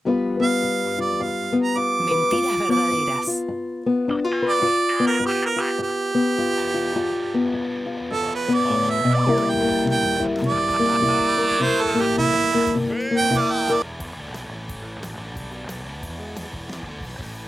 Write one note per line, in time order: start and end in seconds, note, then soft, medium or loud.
0.05 0.58 G2 medium
0.05 2.35 G3 medium
0.05 0.39 B3 medium
0.05 0.98 F4 medium
0.05 2.10 B4 medium
0.40 1.52 B3 medium
0.40 0.97 F5 loud
0.63 1.15 G2 medium
0.98 1.76 F4 medium
0.98 1.24 D5 medium
1.20 1.73 G2 medium
1.20 1.56 F5 medium
1.53 2.35 B3 medium
1.62 1.79 A#5 medium
1.76 2.29 G2 medium
1.76 2.32 F4 medium
1.76 2.67 D6 medium
2.11 2.35 B4 medium
2.32 2.86 G2 medium
2.32 3.27 F4 medium
2.69 3.86 B3 medium
2.69 3.26 D6 medium
2.91 3.45 G2 medium
3.27 4.07 F4 medium
3.48 4.02 G2 medium
3.86 4.66 B3 medium
4.08 4.60 G2 medium
4.08 4.24 D4 medium
4.24 4.61 F4 medium
4.42 4.66 B4 medium
4.49 5.03 D5 loud
4.61 5.16 G2 medium
4.61 5.56 F4 medium
5.00 6.13 B3 medium
5.07 5.24 A#4 medium
5.20 5.74 G2 medium
5.26 5.43 G4 medium
5.45 5.63 A#4 medium
5.56 6.37 F4 medium
5.61 5.80 G4 medium
5.78 6.32 G2 medium
5.83 7.50 G4 medium
6.15 6.92 B3 medium
6.38 6.91 G2 medium
6.38 6.73 F4 medium
6.74 6.93 F4 medium
6.96 7.49 G2 medium
6.96 7.85 F4 medium
7.34 8.47 B3 medium
7.53 8.07 G2 medium
7.86 9.23 F4 medium
8.11 8.64 G2 medium
8.11 8.30 A4 medium
8.35 8.55 B4 medium
8.48 9.25 B3 medium
8.54 8.91 D5 medium
8.69 9.04 A2 medium
8.90 9.15 E5 medium
9.04 9.27 B2 medium
9.14 9.52 D5 medium
9.27 9.80 C3 medium
9.27 12.77 G3 medium
9.27 9.62 A#3 medium
9.27 10.19 E4 medium
9.27 11.37 A#4 medium
9.50 9.85 G5 medium
9.63 10.79 A#3 medium
9.85 10.38 C3 medium
9.91 10.22 G5 loud
10.20 11.02 E4 medium
10.42 10.95 C3 medium
10.48 11.64 D5 loud
10.79 11.94 A#3 medium
11.02 11.54 C3 medium
11.02 11.60 E4 medium
11.37 11.63 A#4 medium
11.60 12.12 C3 medium
11.60 13.30 E4 medium
11.60 11.83 C5 loud
11.82 12.03 A4 medium
11.94 12.54 A#3 medium
12.01 12.17 G4 medium
12.17 12.70 C3 medium
12.17 12.73 E4 loud
12.54 13.10 A#3 medium
12.75 13.27 C3 medium
13.11 13.82 A#3 medium
13.17 13.39 G5 loud
13.30 13.82 C3 medium
13.30 13.82 E4 medium
13.38 13.53 D5 loud
13.52 13.75 G5 medium
13.69 13.82 A#4 medium
13.74 13.82 D5 loud